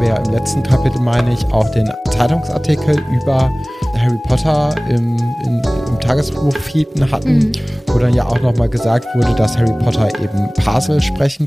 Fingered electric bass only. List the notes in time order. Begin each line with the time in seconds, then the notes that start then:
Already playing: F#1
1.17 G#1
1.62 E1
2.06 F#1
4.30 A1
5.64 E1
6.80 muted fingered electric bass stroke
6.99 G1
7.88 F#1
9.23 D#2
10.38 muted fingered electric bass stroke
10.58 F#2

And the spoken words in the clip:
wir ja im letzten Kapitel, meine ich, auch den Zeitungsartikel über Harry Potter im, in, im Tagespropheten hatten, wo dann ja auch nochmal gesagt wurde, dass Harry Potter eben Parsel sprechen